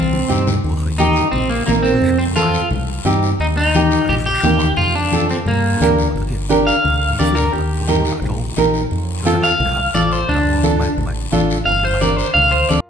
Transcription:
Already playing: fingered electric bass C2, clean electric guitar C4
0.13 low conga
0.28 fingered electric bass G2, nylon-string guitar C4 D#4 G4, low conga, short guiro
0.47 low conga, short guiro
0.64 fingered electric bass D#2, high conga, long guiro
0.98 nylon-string guitar A#3 D#4 G4, clean electric guitar D#4, high conga, short guiro
1.16 short guiro
1.32 fingered electric bass A#1, clean electric guitar C4, high conga, low conga, long guiro
1.50 clean electric guitar A#3
1.66 fingered electric bass A#1, clean electric guitar A#3, nylon-string guitar A#3 D#4 A#4, high conga, short guiro
1.83 clean electric guitar C4, short guiro
2.01 fingered electric bass F2, high conga, low conga, long guiro
2.18 clean electric guitar C4
2.36 nylon-string guitar C4 F4 A4, clean electric guitar F4, high conga, short guiro
2.54 short guiro
2.71 fingered electric bass C2, high conga, low conga, long guiro
3.05 fingered electric bass G2, nylon-string guitar C4 D#4 G4, high conga, short guiro
3.23 short guiro
3.40 fingered electric bass D#2, clean electric guitar D#4, high conga, long guiro
3.57 clean electric guitar D#4
3.74 nylon-string guitar A#3 D#4 G4, high conga, short guiro
3.91 short guiro
4.08 fingered electric bass A#1, clean electric guitar G4, high conga, low conga, long guiro
4.26 clean electric guitar G4
4.43 fingered electric bass D#2, nylon-string guitar A#3 D#4 G4, high conga, short guiro
4.59 short guiro
4.77 fingered electric bass F2, clean electric guitar F4, high conga, low conga, long guiro
4.95 clean electric guitar D4
5.12 nylon-string guitar C4 F4 A4, high conga, short guiro
5.29 clean electric guitar C4, short guiro
5.46 fingered electric bass G2, clean electric guitar A#3, high conga, low conga, long guiro
5.80 fingered electric bass D2, nylon-string guitar D4 G4 A#4, high conga, short guiro
5.99 short guiro
6.15 fingered electric bass G1, high conga, long guiro
6.49 nylon-string guitar D4 G4 A#4, high conga, short guiro
6.67 clean electric guitar F5, short guiro
6.84 fingered electric bass D2, high conga, low conga, long guiro
7.19 fingered electric bass D2, nylon-string guitar D4 G4 A#4, clean electric guitar D5, high conga, short guiro
7.35 clean electric guitar A#4, short guiro
7.53 fingered electric bass D#2, clean electric guitar G4, high conga, long guiro
7.88 nylon-string guitar D#4 G4 A#4, high conga, short guiro
8.05 short guiro
8.21 fingered electric bass A#1, high conga, low conga, long guiro
8.57 fingered electric bass A#1, nylon-string guitar D#4 G4 A#4, high conga, short guiro
8.74 short guiro
8.91 fingered electric bass F2, high conga, long guiro
9.25 nylon-string guitar C4 F4 A4, high conga, short guiro
9.43 clean electric guitar F5, short guiro
9.60 fingered electric bass C2, high conga, low conga, long guiro
9.94 fingered electric bass A1, nylon-string guitar C4 F4 A4, clean electric guitar D5, high conga, short guiro
10.12 clean electric guitar C5, short guiro
10.29 fingered electric bass D2, clean electric guitar D4, high conga, low conga, long guiro
10.63 nylon-string guitar D4 F4 A4, high conga, short guiro
10.81 short guiro
10.97 fingered electric bass A1, high conga, low conga, long guiro
11.32 fingered electric bass A1, nylon-string guitar D4 F4 A4, high conga, short guiro
11.50 short guiro
11.65 fingered electric bass G1, clean electric guitar F5, high conga, long guiro
11.85 clean electric guitar C5
12.01 nylon-string guitar D4 G4 A#4, clean electric guitar D5, high conga, short guiro
12.17 clean electric guitar C5, short guiro
12.34 fingered electric bass D2, clean electric guitar F5, high conga, low conga, long guiro
12.52 clean electric guitar C5
12.69 fingered electric bass D2, nylon-string guitar D4 G4 A4, clean electric guitar D5, high conga, short guiro

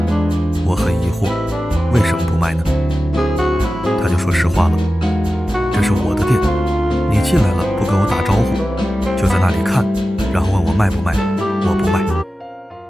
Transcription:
Already playing: fingered electric bass E2, nylon-string guitar E3
0.07 nylon-string guitar G#3 D4 F4, tenor saxophone D4, snare, shaker
0.30 snare, shaker
0.53 kick, snare, shaker
0.77 fingered electric bass A1, nylon-string guitar A3 C4 G4 B4, kick, cross-stick, snare, shaker
1.01 snare, shaker
1.24 nylon-string guitar C4 G4 B4, cross-stick, snare, shaker
1.29 tenor saxophone E4
1.48 tenor saxophone D4, kick, snare, shaker
1.71 fingered electric bass E2, nylon-string guitar E3, kick, snare, shaker
1.76 tenor saxophone C4
1.94 nylon-string guitar C4 G4 B4, tenor saxophone E4, cross-stick, snare, shaker
2.18 snare, shaker
2.42 kick, snare, shaker
2.65 fingered electric bass D2, nylon-string guitar D3 F#3 C4 E4, kick, cross-stick, snare, shaker
2.89 snare, shaker
3.13 nylon-string guitar F#3 C4 E4, snare
3.17 tenor saxophone G#4
3.36 tenor saxophone F#4, kick, snare, shaker
3.59 fingered electric bass A1, nylon-string guitar A2, kick, cross-stick, snare, shaker
3.64 tenor saxophone E4
3.83 fingered electric bass G#2, nylon-string guitar F#3 C4 E4, tenor saxophone G#4, snare, shaker
4.06 fingered electric bass F#2, snare, shaker
4.30 fingered electric bass E2, kick, snare, shaker
4.54 fingered electric bass E2, nylon-string guitar E3 G#3 D#4 F#4, kick, cross-stick, snare, shaker
4.77 snare, shaker
5.01 nylon-string guitar G#3 D#4 F#4, cross-stick, snare
5.24 kick, snare, shaker
5.48 fingered electric bass B1, nylon-string guitar B2, kick, snare, shaker
5.54 tenor saxophone F#4
5.71 nylon-string guitar G#3 D#4 F#4, cross-stick, snare, shaker
5.76 tenor saxophone B3
5.95 snare, shaker
6.00 tenor saxophone D#4
6.18 kick, snare, shaker
6.23 tenor saxophone F#4
6.42 fingered electric bass D2, nylon-string guitar D3 A3 C4 F4, kick, cross-stick, snare, shaker
6.47 tenor saxophone F4
6.66 snare, shaker
6.90 nylon-string guitar A3 C4 F4, snare
7.13 tenor saxophone C4, kick, snare, shaker
7.36 fingered electric bass G1, nylon-string guitar G2 F3 B3 E4, kick, cross-stick, snare, shaker
7.41 tenor saxophone B3
7.60 nylon-string guitar F3 B3 E4, snare, shaker
7.64 tenor saxophone C4
7.84 snare, shaker
7.89 tenor saxophone D4
8.07 kick, snare, shaker
8.11 tenor saxophone B3
8.30 fingered electric bass C2, nylon-string guitar C3 G3 A3 E4, kick, cross-stick, snare, shaker
8.36 tenor saxophone C4
8.54 snare, shaker
8.59 tenor saxophone E3
8.77 nylon-string guitar G3 A3 E4, cross-stick, snare
8.84 tenor saxophone G3
9.01 kick, snare, shaker
9.06 tenor saxophone C4
9.24 fingered electric bass G2, nylon-string guitar G2, kick, snare, shaker
9.30 tenor saxophone B3
9.48 nylon-string guitar G3 A3 E4, cross-stick, snare, shaker
9.72 snare, shaker
9.95 kick, snare, shaker
10.18 fingered electric bass C2, nylon-string guitar C3 G3 A3 E4, kick, cross-stick, snare, shaker
10.42 snare, shaker
10.65 nylon-string guitar G3 A3 E4, snare
10.89 kick, snare, shaker
11.13 fingered electric bass G2, nylon-string guitar G2, kick, cross-stick, snare, shaker
11.17 tenor saxophone A4
11.37 nylon-string guitar G3 A3 E4, tenor saxophone G4, snare, shaker
11.60 snare
11.65 tenor saxophone F#4
11.83 tenor saxophone A4, kick, snare, shaker
12.07 fingered electric bass E2, nylon-string guitar E3 B3 D4 G4, tenor saxophone G4, shaker

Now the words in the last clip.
我很疑惑，为什么不卖呢？他就说实话了：“这是我的店，你进来了不跟我打招呼，就在那里看，然后问我卖不卖，我不卖。”